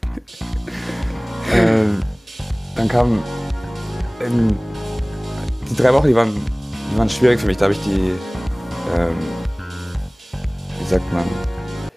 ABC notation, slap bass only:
X:1
M:4/4
L:1/16
Q:"Swing 16ths" 1/4=121
K:Bbm
V:1 name="Slap bass" clef=bass
B,,, z2 B,,,3 B,,,3 B,,,3 z F,,3 | G,,, z2 G,,,3 G,,,3 G,,,3 z A,,,3 | A,,, z2 A,,,3 A,,,3 A,,,3 z D,,3 | D,, z2 D,,3 D,,3 D,,3 z A,,,3 |
B,,, z2 B,,,3 B,,,3 B,,,3 z F,,3 | G,,, z2 G,,,3 G,,,3 G,,,3 z A,,,3 |]